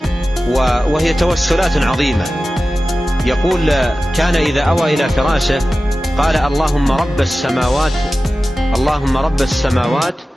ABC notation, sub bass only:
X:1
M:4/4
L:1/16
Q:"Swing 16ths" 1/4=95
K:Fm
V:1 name="Sub bass" clef=bass
F,,,3 F,,,3 F,,,3 F,,,3 z F,, z2 | F,,,3 F,,,3 F,,,3 F,,,3 z F,, z2 | F,,,3 F,,,3 F,,,3 F,,,3 z F,, z2 | F,,,3 F,,,3 F,,,3 F,,,3 z F,, z2 |]